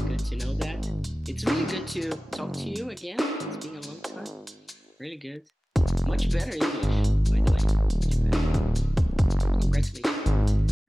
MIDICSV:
0, 0, Header, 1, 3, 480
1, 0, Start_track
1, 0, Tempo, 428571
1, 689, Time_signature, 4, 2, 24, 8
1, 11995, End_track
2, 0, Start_track
2, 0, Title_t, "Detuned saw bass"
2, 0, Program_c, 0, 39
2, 0, Note_on_c, 0, 32, 93
2, 432, Note_off_c, 0, 32, 0
2, 449, Note_on_c, 0, 32, 96
2, 1152, Note_off_c, 0, 32, 0
2, 1168, Note_on_c, 0, 27, 93
2, 2592, Note_off_c, 0, 27, 0
2, 2609, Note_on_c, 0, 30, 99
2, 3312, Note_off_c, 0, 30, 0
2, 3808, Note_on_c, 0, 32, 96
2, 4271, Note_off_c, 0, 32, 0
2, 4288, Note_on_c, 0, 32, 99
2, 4991, Note_off_c, 0, 32, 0
2, 5009, Note_on_c, 0, 32, 92
2, 5489, Note_off_c, 0, 32, 0
2, 6449, Note_on_c, 0, 29, 99
2, 7152, Note_off_c, 0, 29, 0
2, 7650, Note_on_c, 0, 32, 101
2, 8112, Note_off_c, 0, 32, 0
2, 8127, Note_on_c, 0, 32, 97
2, 8831, Note_off_c, 0, 32, 0
2, 8847, Note_on_c, 0, 27, 94
2, 10271, Note_off_c, 0, 27, 0
2, 10290, Note_on_c, 0, 30, 100
2, 10992, Note_off_c, 0, 30, 0
2, 11489, Note_on_c, 0, 32, 93
2, 11952, Note_off_c, 0, 32, 0
2, 11995, End_track
3, 0, Start_track
3, 0, Title_t, "Drums"
3, 210, Note_on_c, 9, 42, 80
3, 322, Note_off_c, 9, 42, 0
3, 451, Note_on_c, 9, 42, 57
3, 451, Note_on_c, 9, 82, 79
3, 563, Note_off_c, 9, 42, 0
3, 563, Note_off_c, 9, 82, 0
3, 688, Note_on_c, 9, 36, 119
3, 689, Note_on_c, 9, 42, 84
3, 800, Note_off_c, 9, 36, 0
3, 801, Note_off_c, 9, 42, 0
3, 929, Note_on_c, 9, 42, 55
3, 1041, Note_off_c, 9, 42, 0
3, 1168, Note_on_c, 9, 42, 81
3, 1280, Note_off_c, 9, 42, 0
3, 1409, Note_on_c, 9, 42, 53
3, 1521, Note_off_c, 9, 42, 0
3, 1648, Note_on_c, 9, 38, 127
3, 1648, Note_on_c, 9, 42, 81
3, 1760, Note_off_c, 9, 38, 0
3, 1760, Note_off_c, 9, 42, 0
3, 1888, Note_on_c, 9, 36, 62
3, 1888, Note_on_c, 9, 42, 54
3, 1888, Note_on_c, 9, 82, 51
3, 2000, Note_off_c, 9, 36, 0
3, 2000, Note_off_c, 9, 42, 0
3, 2000, Note_off_c, 9, 82, 0
3, 2126, Note_on_c, 9, 42, 84
3, 2238, Note_off_c, 9, 42, 0
3, 2260, Note_on_c, 9, 82, 49
3, 2367, Note_on_c, 9, 42, 57
3, 2369, Note_on_c, 9, 36, 110
3, 2372, Note_off_c, 9, 82, 0
3, 2479, Note_off_c, 9, 42, 0
3, 2481, Note_off_c, 9, 36, 0
3, 2606, Note_on_c, 9, 42, 81
3, 2609, Note_on_c, 9, 36, 124
3, 2718, Note_off_c, 9, 42, 0
3, 2721, Note_off_c, 9, 36, 0
3, 2846, Note_on_c, 9, 42, 54
3, 2958, Note_off_c, 9, 42, 0
3, 3087, Note_on_c, 9, 42, 79
3, 3199, Note_off_c, 9, 42, 0
3, 3328, Note_on_c, 9, 42, 52
3, 3440, Note_off_c, 9, 42, 0
3, 3569, Note_on_c, 9, 38, 125
3, 3569, Note_on_c, 9, 42, 82
3, 3681, Note_off_c, 9, 38, 0
3, 3681, Note_off_c, 9, 42, 0
3, 3809, Note_on_c, 9, 42, 54
3, 3921, Note_off_c, 9, 42, 0
3, 4048, Note_on_c, 9, 42, 84
3, 4160, Note_off_c, 9, 42, 0
3, 4289, Note_on_c, 9, 42, 54
3, 4289, Note_on_c, 9, 82, 79
3, 4401, Note_off_c, 9, 42, 0
3, 4401, Note_off_c, 9, 82, 0
3, 4528, Note_on_c, 9, 42, 84
3, 4529, Note_on_c, 9, 36, 124
3, 4640, Note_off_c, 9, 42, 0
3, 4641, Note_off_c, 9, 36, 0
3, 4769, Note_on_c, 9, 42, 53
3, 4881, Note_off_c, 9, 42, 0
3, 5009, Note_on_c, 9, 42, 78
3, 5121, Note_off_c, 9, 42, 0
3, 5249, Note_on_c, 9, 42, 53
3, 5249, Note_on_c, 9, 82, 58
3, 5361, Note_off_c, 9, 42, 0
3, 5361, Note_off_c, 9, 82, 0
3, 6449, Note_on_c, 9, 36, 121
3, 6450, Note_on_c, 9, 42, 86
3, 6561, Note_off_c, 9, 36, 0
3, 6562, Note_off_c, 9, 42, 0
3, 6584, Note_on_c, 9, 82, 55
3, 6689, Note_on_c, 9, 42, 56
3, 6696, Note_off_c, 9, 82, 0
3, 6801, Note_off_c, 9, 42, 0
3, 6929, Note_on_c, 9, 42, 85
3, 7041, Note_off_c, 9, 42, 0
3, 7063, Note_on_c, 9, 82, 60
3, 7168, Note_on_c, 9, 46, 95
3, 7175, Note_off_c, 9, 82, 0
3, 7280, Note_off_c, 9, 46, 0
3, 7300, Note_on_c, 9, 82, 61
3, 7407, Note_on_c, 9, 38, 121
3, 7407, Note_on_c, 9, 42, 85
3, 7412, Note_off_c, 9, 82, 0
3, 7519, Note_off_c, 9, 38, 0
3, 7519, Note_off_c, 9, 42, 0
3, 7648, Note_on_c, 9, 42, 55
3, 7760, Note_off_c, 9, 42, 0
3, 7888, Note_on_c, 9, 42, 82
3, 8000, Note_off_c, 9, 42, 0
3, 8129, Note_on_c, 9, 42, 57
3, 8129, Note_on_c, 9, 82, 53
3, 8241, Note_off_c, 9, 42, 0
3, 8241, Note_off_c, 9, 82, 0
3, 8368, Note_on_c, 9, 36, 123
3, 8368, Note_on_c, 9, 42, 89
3, 8480, Note_off_c, 9, 36, 0
3, 8480, Note_off_c, 9, 42, 0
3, 8503, Note_on_c, 9, 82, 52
3, 8609, Note_on_c, 9, 42, 55
3, 8615, Note_off_c, 9, 82, 0
3, 8721, Note_off_c, 9, 42, 0
3, 8850, Note_on_c, 9, 42, 86
3, 8962, Note_off_c, 9, 42, 0
3, 8982, Note_on_c, 9, 82, 59
3, 9089, Note_on_c, 9, 46, 96
3, 9094, Note_off_c, 9, 82, 0
3, 9201, Note_off_c, 9, 46, 0
3, 9328, Note_on_c, 9, 38, 126
3, 9328, Note_on_c, 9, 42, 87
3, 9440, Note_off_c, 9, 38, 0
3, 9440, Note_off_c, 9, 42, 0
3, 9567, Note_on_c, 9, 42, 57
3, 9569, Note_on_c, 9, 36, 66
3, 9679, Note_off_c, 9, 42, 0
3, 9681, Note_off_c, 9, 36, 0
3, 9809, Note_on_c, 9, 42, 83
3, 9809, Note_on_c, 9, 82, 58
3, 9921, Note_off_c, 9, 42, 0
3, 9921, Note_off_c, 9, 82, 0
3, 10048, Note_on_c, 9, 42, 57
3, 10049, Note_on_c, 9, 36, 107
3, 10160, Note_off_c, 9, 42, 0
3, 10161, Note_off_c, 9, 36, 0
3, 10289, Note_on_c, 9, 36, 125
3, 10289, Note_on_c, 9, 42, 86
3, 10401, Note_off_c, 9, 36, 0
3, 10401, Note_off_c, 9, 42, 0
3, 10423, Note_on_c, 9, 82, 53
3, 10530, Note_on_c, 9, 42, 55
3, 10535, Note_off_c, 9, 82, 0
3, 10642, Note_off_c, 9, 42, 0
3, 10771, Note_on_c, 9, 42, 82
3, 10883, Note_off_c, 9, 42, 0
3, 10905, Note_on_c, 9, 82, 61
3, 11011, Note_on_c, 9, 46, 87
3, 11017, Note_off_c, 9, 82, 0
3, 11123, Note_off_c, 9, 46, 0
3, 11144, Note_on_c, 9, 82, 57
3, 11252, Note_on_c, 9, 38, 124
3, 11252, Note_on_c, 9, 42, 81
3, 11256, Note_off_c, 9, 82, 0
3, 11364, Note_off_c, 9, 38, 0
3, 11364, Note_off_c, 9, 42, 0
3, 11492, Note_on_c, 9, 42, 57
3, 11604, Note_off_c, 9, 42, 0
3, 11731, Note_on_c, 9, 42, 86
3, 11843, Note_off_c, 9, 42, 0
3, 11995, End_track
0, 0, End_of_file